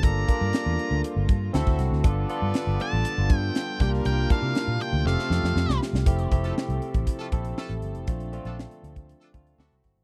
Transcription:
Already playing: F3
0.02 G1 D3 G3 A#3 D4 F4 G4 A4 A#4 D5 A#5, kick, closed hi-hat
0.28 A#3 D4 F4 A#4, kick, closed hi-hat
0.41 G2
0.53 snare, closed hi-hat
0.66 E2
0.79 closed hi-hat
0.91 D2
1.04 closed hi-hat
1.16 G1
1.29 G2, kick, closed hi-hat
1.53 D2 F#3 A3 C4 E4 F#4 A4 C5 E5, snare, closed hi-hat
1.67 D2, kick, snare
1.79 C2, snare, closed hi-hat
1.91 D2, snare
2.03 G1 F3 G3 B3 D4 F4 G4 A4 B4 D5, kick, closed hi-hat
2.29 B3 D4 F4 A4, closed hi-hat
2.42 G2
2.54 snare, closed hi-hat
2.67 G1
2.80 A5, closed hi-hat
2.93 A1
3.05 closed hi-hat
3.18 G1
3.30 G2, kick, closed hi-hat
3.38 G5
3.55 G5, snare, closed hi-hat
3.80 C2 C3 A#3 D4 F4 G4 A#4 G5, kick, snare, closed hi-hat
3.94 snare
4.05 C2 G5, closed hi-hat
4.30 A#3 D4 E4 F5 A5, kick, closed hi-hat
4.37 F4
4.42 C3
4.55 snare, closed hi-hat
4.68 A#2
4.81 G5, closed hi-hat
4.93 D2
5.05 F1 F3 A3 C4 F4 G4 A4 F5, snare
5.19 snare
5.30 F2, snare
5.43 F2, snare
5.56 F2, snare
5.68 C2, snare
5.83 snare
5.93 C2, snare
6.06 F1 C3 F3 A3 C4 E4 G4 A4, kick, closed hi-hat
6.19 closed hi-hat
6.31 F1 A3 C4 E4 G4, kick, closed hi-hat
6.43 A3 F4 A4, closed hi-hat
6.58 snare
6.69 C2, closed hi-hat
6.82 closed hi-hat
6.94 A1, kick, closed hi-hat
7.07 kick, closed hi-hat
7.19 A3 F4 A4, closed hi-hat
7.32 A#1 A3 C4 E4 A4, kick, closed hi-hat
7.45 closed hi-hat
7.57 A3 F4 A4, snare
7.69 A1, closed hi-hat
7.82 G1, closed hi-hat
7.95 F1, closed hi-hat
8.07 A#1 A#2 D3 A3 C4 D4 F4, kick, closed hi-hat
8.20 closed hi-hat
8.33 A3 C4 D4 F4, closed hi-hat
8.45 A#1 D4 F4 A4, closed hi-hat
8.59 snare
8.71 closed hi-hat
8.83 D2, closed hi-hat
8.96 kick, closed hi-hat
9.09 closed hi-hat
9.21 D4 F4 A4, closed hi-hat
9.33 D2 A3 C4 D4 F4, kick, closed hi-hat
9.47 closed hi-hat
9.58 D2 F#3 A3 C4 D4 E4 F#4 A4, snare
9.72 C2, closed hi-hat
9.84 G1, kick, snare, closed hi-hat
9.97 A1

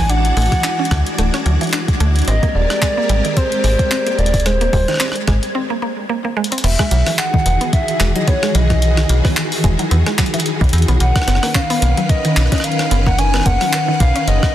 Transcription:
Already playing: A1 E3 G#3 D4 F#4 D5 G#5 G#6
0.09 D4 F#5, closed hi-hat
0.25 closed hi-hat
0.37 A1 A3, open hi-hat
0.42 open hi-hat
0.46 open hi-hat
0.52 kick, cross-stick, closed hi-hat, open hi-hat
0.55 open hi-hat
0.60 D4, clap, closed hi-hat, open hi-hat
0.79 C#4
0.85 closed hi-hat
0.91 D2, kick, cross-stick, closed hi-hat
1.06 closed hi-hat
1.18 D1 A3, closed hi-hat
1.34 C#4, cross-stick, closed hi-hat
1.46 D2 F#3, closed hi-hat
1.61 E3, closed hi-hat
1.63 closed hi-hat
1.67 closed hi-hat
1.69 closed hi-hat
1.71 D4, clap, closed hi-hat
1.73 closed hi-hat
1.88 kick, closed hi-hat
2.00 D2 A3, closed hi-hat
2.16 closed hi-hat
2.19 closed hi-hat
2.22 closed hi-hat
2.25 G#3 C4 G4 A#4, closed hi-hat
2.28 G#1 D#5, closed hi-hat
2.43 A#3, kick, closed hi-hat
2.49 D#5
2.55 D#1 D5
2.70 cross-stick, closed hi-hat
2.82 G#3, kick, clap, closed hi-hat
2.97 A#3
3.09 G#1 G3, closed hi-hat
3.25 D#3, closed hi-hat
3.37 C4 C5, kick, closed hi-hat
3.52 closed hi-hat
3.64 G#1 G#3, open hi-hat
3.79 kick, closed hi-hat
3.91 C4, clap, closed hi-hat
4.07 A#3, closed hi-hat
4.19 D#1 D5, closed hi-hat
4.26 closed hi-hat
4.34 kick, closed hi-hat, open hi-hat
4.40 closed hi-hat
4.46 G#3 C5, cross-stick, closed hi-hat
4.61 A#3, closed hi-hat
4.73 D#1 G3, kick, open hi-hat
4.88 D#3, cross-stick, closed hi-hat
4.91 cross-stick
4.94 cross-stick
4.97 cross-stick
5.00 C4, cross-stick, clap, closed hi-hat
5.04 cross-stick
5.08 cross-stick
5.12 cross-stick, closed hi-hat
5.28 G#1 G#3, kick, cross-stick, closed hi-hat
5.43 closed hi-hat
5.55 C4
5.70 A#3
5.82 A#3
6.09 A#3
6.25 A#3
6.37 G#3
6.44 closed hi-hat
6.52 C4, closed hi-hat
6.58 closed hi-hat
6.64 E1 D#3 E3 B3 F#4 G#4 E5, closed hi-hat, crash
6.79 G#3, kick, cross-stick, closed hi-hat
6.91 B1 F#3, closed hi-hat
7.07 E3, cross-stick, open hi-hat
7.18 F#5, clap, closed hi-hat
7.34 D#3, kick
7.46 E1, closed hi-hat
7.61 B3, closed hi-hat
7.73 E5, kick, closed hi-hat
7.88 closed hi-hat
8.00 E1 G#3, cross-stick, clap, closed hi-hat
8.16 F#3 D#5, closed hi-hat
8.27 B3 C#5, kick, closed hi-hat
8.43 G#3, cross-stick, closed hi-hat
8.55 B1 F#3 D#5, closed hi-hat
8.70 E3, kick, cross-stick, closed hi-hat
8.82 closed hi-hat
8.97 D#3, cross-stick, closed hi-hat
9.09 B1, closed hi-hat
9.25 B3, kick, cross-stick, open hi-hat
9.37 clap, closed hi-hat
9.52 open hi-hat
9.64 E1 G#3, kick, closed hi-hat
9.79 F#3, closed hi-hat
9.91 E2 B3, closed hi-hat
10.06 G#3, cross-stick, closed hi-hat
10.18 F#3, kick, clap, closed hi-hat
10.26 closed hi-hat
10.34 E3, closed hi-hat
10.40 closed hi-hat
10.46 closed hi-hat
10.61 B1 D#3, kick, closed hi-hat
10.64 closed hi-hat
10.69 E2, closed hi-hat
10.73 closed hi-hat
10.78 closed hi-hat
10.82 closed hi-hat
10.88 B1 B3, closed hi-hat
11.00 B1 D#3 C#4 A#4 B4 F#5, closed hi-hat
11.16 kick, cross-stick, closed hi-hat
11.22 cross-stick
11.28 F#1 B3, cross-stick, closed hi-hat
11.35 cross-stick
11.43 A#3, cross-stick, open hi-hat
11.55 C#4 F5, kick, clap
11.70 B3, open hi-hat
11.82 B1 A#3, closed hi-hat
11.97 F#3, closed hi-hat
12.09 D#5, kick, closed hi-hat
12.25 D#3, closed hi-hat
12.37 B1, cross-stick, clap
12.42 cross-stick
12.46 cross-stick
12.52 C#4 D#5, kick, cross-stick, closed hi-hat
12.55 cross-stick, closed hi-hat
12.60 cross-stick
12.64 F5, closed hi-hat
12.72 closed hi-hat
12.79 cross-stick, closed hi-hat
12.91 F#1 B3, closed hi-hat
13.07 A#3 F#5, kick, cross-stick
13.19 C#4 G#5, closed hi-hat
13.34 B3, cross-stick, closed hi-hat
13.36 cross-stick
13.40 cross-stick
13.42 cross-stick
13.44 F#1 A#3 F#5, kick, cross-stick, closed hi-hat
13.61 F#3, cross-stick, open hi-hat
13.73 clap, closed hi-hat
13.88 D#3
14.00 B1 F5, kick, closed hi-hat
14.16 C#4, closed hi-hat
14.28 F#1 D#5, closed hi-hat
14.43 kick, cross-stick

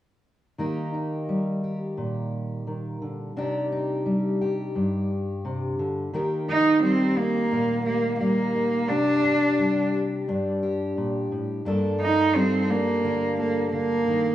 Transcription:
0.58 D#3 A#3 D#4 G4
0.94 D#4
1.29 G3
1.64 G4
1.97 A#2
2.67 D#3
3.02 D3
3.36 C3 D4 D#4 G4
3.72 D#4
4.06 G3
4.41 G4
4.75 G2
5.45 C3
5.79 D3
6.13 D#3 A#3 D#4 G4
6.48 D#4
6.82 G3 C4 G4
7.17 A#3 D#4
7.51 A#2 A#3
7.85 A#3 G4
8.19 G3 A#3
8.55 D#4
8.89 C3 D4 G4
9.24 G4
9.58 G3 G4
9.94 G4
10.28 G2 D4
10.63 G4
10.97 A#2
11.32 A2
11.65 G2 A#3 D4 A4
12.01 D#4
12.35 G3 C4 A4
12.70 A#3 D4
13.04 D3 A#3
13.39 A#3 A4
13.73 D3 A#3
14.08 D#3

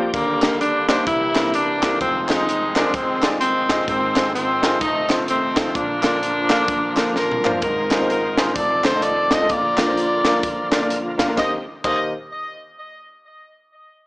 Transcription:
Already playing: F3 A#3 D4 G4
0.14 D#2 D3 G3 A#3, kick, closed hi-hat
0.41 A#3 D4 D#4 G4 A#4, snare, clap, closed hi-hat
0.61 D4, closed hi-hat
0.88 A#3 D4 D#4 G4 C5, snare, clap, closed hi-hat
1.07 C2 C3 E3 G3 A#3 C4 E4, kick, closed hi-hat
1.35 A#3 C4 E4 G4 A#4, snare, clap, closed hi-hat
1.54 G3 A#3 D4, closed hi-hat
1.82 A#3 C4 E4 G4 A#4, kick, snare, clap, closed hi-hat
2.00 F1 F2 D#3 G#3 C4 F4, kick, closed hi-hat
2.28 G#3 C4 D#4 F4 G#4 C5, snare, clap, closed hi-hat
2.49 closed hi-hat
2.76 C4 D4 D#4 F4 G#4 A#4, snare, clap, closed hi-hat
2.94 D#3 G#3 C4, kick, closed hi-hat
3.22 C4 D#4 F4 G#4 D5, snare, clap, closed hi-hat
3.41 D#3 G#3 C4, closed hi-hat
3.69 C4 D#4 F4 G#4 D#5, kick, snare, clap, closed hi-hat
3.87 G#1 G#2 D#3 F3 C4, kick, closed hi-hat
4.15 C4 D#4 F4 G#4 C5, snare, clap, closed hi-hat
4.35 D#3 F3 C4, closed hi-hat
4.61 C4 D#4 F4 G#4 A#4, snare, clap, closed hi-hat
4.81 F1 F2 A3 C4 D#4, kick, closed hi-hat
5.09 C4 D#4 F4 A4 C5, snare, clap, closed hi-hat
5.28 D#3 A3 C4, closed hi-hat
5.56 C4 D#4 F4 A4 C5, kick, snare, clap, closed hi-hat
5.74 A#1 A#2 D3 F3 A#3 D4 F4, kick, closed hi-hat
6.02 A#3 D4 F4 A#4 D5, snare, clap, closed hi-hat
6.23 closed hi-hat
6.49 A#3 D4 F4 A#4 F5, snare, clap, closed hi-hat
6.68 kick, closed hi-hat
6.96 A#3 D4 F4 A#4 F5, snare, clap, closed hi-hat
7.15 D4 F4 A#4, snare
7.32 mid tom
7.44 A#3 D4 F4 A#4 C5, clap, floor tom
7.62 G#1 G#2 D#3 G#3 C4 D#4 F4 A#4, kick, closed hi-hat
7.91 C4 D#4 F4 G#4 C5, snare, clap, closed hi-hat
8.00 C4 D#4 F4 G#4 C5
8.09 D#4 F4 A#4, closed hi-hat
8.37 C4 D#4 F4 G#4 C5, snare, clap, closed hi-hat
8.55 F1 F2 A3 C4 A4 D5, kick, closed hi-hat
8.84 C4 D#4 F4 A4 C5, snare, clap, closed hi-hat
8.94 C4 D#4 F4 A4 D#5
9.02 D5, closed hi-hat
9.31 C4 D#4 F4 A4 D5 D#5, kick, snare, clap, closed hi-hat
9.40 C4 D#4 F4 A4 D#5
9.49 A#1 A#2 D3 F3 A#3 F4 A#4 D5, kick, closed hi-hat
9.77 A#3 D4 F4 A#4 D5, snare, clap, closed hi-hat
9.87 A#3 D4 F4 A#4 C5
9.98 closed hi-hat
10.25 A#3 D4 F4 A#4 D5, snare, clap, closed hi-hat
10.43 kick, closed hi-hat
10.71 A#3 D4 F4 A#4 D5, snare, clap, closed hi-hat
10.81 A#3 D4 F4 A#4 D5
10.90 closed hi-hat
11.18 A#3 D4 F4 A#4 F5, kick, snare, clap, closed hi-hat
11.27 A#3 D4 F4 A#4 F5
11.37 D#2 D#3 A#3 C4 D#4 G4 A#4 C5 D#5, kick, snare, clap
11.84 D#2 D#4 G4 A#4 C5 D#5, kick, clap, crash

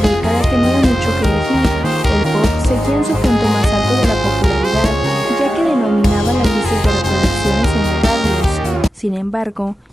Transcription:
Already playing: D#3 G#3 C4 F4 G#4 F5 C6 D#6
0.03 F1 F4 G#4, kick, snare, closed hi-hat, tambourine
0.22 F2 D#3 G#3 C4 F4 G4 G#4 A#4, open hi-hat
0.42 F1 D#3 G#3 C4 F4 G#4 D#5, kick, closed hi-hat, tambourine
0.46 F4
0.63 F2 D#4 G4, open hi-hat, tambourine
0.74 F2 C3 D#3 G#3 C4 F4
0.83 F1 C4 F4 C5, kick, snare, closed hi-hat, tambourine
0.93 D#3 G#3 C4 F4
1.03 F1 C#4 F4, open hi-hat, tambourine
1.23 D#2 D#3 A#3 C#4 D#4 G4 A#4 G5 C#6, kick, closed hi-hat, tambourine
1.44 open hi-hat, tambourine
1.53 D#2 A#3 C#4 G4 A#4
1.64 D#2 D#4 G4, kick, snare, closed hi-hat, tambourine
1.83 D#3 A#3 C#4 F4 G4 G#4 C5, open hi-hat, tambourine
2.03 D#2 D#3 A#3 C#4 D#4 G4 A#4, kick, closed hi-hat
2.24 D#3 C#4 F4 A#4, open hi-hat, tambourine
2.34 D#3 A#3 C#4 G4
2.44 D#2 A#3 D#4, kick, snare, closed hi-hat, tambourine
2.53 A#3 C#4 G4
2.62 G#1 G#2 D#3 F#3 G#3 C4 D#4 G#4 F#5 C6 D#6, kick, open hi-hat, tambourine
2.84 D#4 G#4, closed hi-hat, tambourine
3.05 open hi-hat, tambourine
3.14 G#1 F#3 G#3 C4 G#4 C5
3.24 G#1 D#4 G#4, kick, snare, closed hi-hat, tambourine
3.43 G#2 F#3 G#3 C4 F#4 G#4 A#4, open hi-hat
3.63 G#1 F#3 G#3 C4 D#4 G#4 D#5, kick, closed hi-hat, tambourine
3.83 G#2 D#4 F#4, open hi-hat, tambourine
3.94 G#2 D#3 F#3 G#3 C4 G#4
4.03 G#1 C4 F4 C5, kick, snare, closed hi-hat, tambourine
4.14 F#3 G#3 C4 G#4
4.23 G#1 C#4 F4, open hi-hat, tambourine
4.43 C#2 F3 G#3 C4 F4 G#4 A#4 F5 C#6, kick, closed hi-hat, tambourine
4.64 C5, open hi-hat, tambourine
4.73 C#2 G#3 C4 G#4 C5
4.84 C#2 F4 G#4 C#5, kick, snare, closed hi-hat, tambourine
5.03 C#3 F3 G#3 C4 G4 G#4 A#4, open hi-hat, tambourine
5.23 F3 G#3 F4 G#4
5.44 D#4 G4
5.54 C#3 F3 G#3 C4 G#4
5.64 C#4 F4
5.74 G#3 C4 G#4
5.84 C#4 F4
6.03 F1 D#3 G#3 C4 F4 G#4 F5 C6 D#6, kick, crash, tambourine
6.24 F1, hi-hat pedal, open hi-hat, tambourine
6.34 D#3 G#3 C4 G#4 C5
6.44 F4 G#4 A#4, kick, snare, hi-hat pedal, open hi-hat, tambourine
6.63 F1 D#3 G#3 C4 G4 G#4 A#4, hi-hat pedal, open hi-hat, tambourine
6.82 F1 D#3 G#3 C4 F4 G#4 C5, kick, hi-hat pedal, open hi-hat, tambourine
7.04 F1 D#4 G4 C5, hi-hat pedal, open hi-hat, tambourine
7.12 D#3 G#3 C4 G#4
7.23 G1 C4 F4, kick, snare, hi-hat pedal, open hi-hat, tambourine
7.33 D#3 G#3 C4 G#4
7.44 C#2 C#4 F4, hi-hat pedal, open hi-hat, tambourine
7.63 D#2 D#3 A#3 C#4 D#4 G4 A#4 G5 C#6, kick, hi-hat pedal, open hi-hat, tambourine
7.84 D#2, hi-hat pedal, open hi-hat, tambourine
7.93 A#3 C#4 G4 A#4
8.03 D#4 G4 A#4, kick, snare, hi-hat pedal, open hi-hat, tambourine
8.23 D#2 D#3 A#3 C#4 F4 G4 G#4, hi-hat pedal, open hi-hat
8.42 D#2 D#3 A#3 C#4 D#4 G4, kick, hi-hat pedal, open hi-hat, tambourine
8.64 D#2 C#4 F4, hi-hat pedal, open hi-hat, tambourine
8.72 A#3 C#4 G4
8.84 D#2 D#4, kick, snare, hi-hat pedal, open hi-hat, tambourine

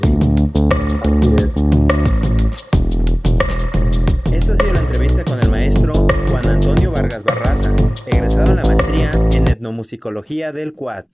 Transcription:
0.03 D2, kick, cabasa
0.21 mid tom, cabasa
0.37 open hi-hat
0.55 D2, cabasa
0.71 kick, cross-stick, mid tom, cabasa
0.89 cabasa
1.04 D2, open hi-hat
1.22 mid tom, cabasa
1.38 kick, cabasa
1.56 D2, cabasa
1.72 mid tom, open hi-hat
1.90 cross-stick, cabasa
2.05 A1, kick, cabasa
2.23 mid tom, cabasa
2.39 open hi-hat
2.58 cabasa
2.73 E1, kick, mid tom, cabasa
2.92 cabasa
3.07 open hi-hat
3.24 E1, mid tom, cabasa
3.40 kick, cross-stick, cabasa
3.59 cabasa
3.74 E1, mid tom, open hi-hat
3.93 cabasa
4.08 kick, cabasa
4.25 E1, mid tom, cabasa
4.42 open hi-hat
4.60 cross-stick, cabasa
4.75 B1, kick, mid tom, cabasa
4.94 cabasa
5.09 open hi-hat
5.27 mid tom, cabasa
5.42 G1, kick, cabasa
5.61 cabasa
5.76 mid tom, open hi-hat
5.94 G1, cabasa
6.09 kick, cross-stick, cabasa
6.27 mid tom, cabasa
6.43 G1, open hi-hat
6.62 cabasa
6.77 kick, mid tom, cabasa
6.95 G1, cabasa
7.11 open hi-hat
7.28 cross-stick, mid tom, cabasa
7.45 G1, kick, cabasa
7.63 cabasa
7.78 mid tom, open hi-hat
7.97 cabasa
8.12 A1, kick, cabasa
8.31 cabasa
8.46 mid tom, open hi-hat
8.63 A1, cabasa
8.79 kick, cross-stick, cabasa
8.97 mid tom, cabasa
9.13 A1, open hi-hat
9.32 cabasa
9.47 kick, mid tom, cabasa

